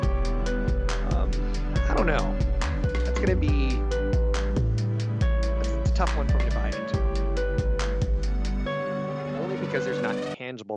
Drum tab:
HH |x---x---x---x---x---x---x---x---|x---x---x---x---x---xxxxx---x---|x---x---x---x---x---x---x---x---|x---x---x---o---x---x---x---x---|
CP |----------------x---------------|----------------x---------------|----------------x---------------|----------------x---------------|
SD |--------------------------------|----------------------r---r-----|--------------------------------|----------------------r---------|
BD |o-----------o-------o-----------|o-----------o-------o-------o---|o-----------o-------o-----------|o-----------o-------o-----------|

HH |x---x---x---x---x---x---x---x---|--------------------------------|
CP |----------------x---------------|--------------------------------|
SD |--------------------------------|--------------------------------|
BD |o-----------o-------o-----------|--------------------------------|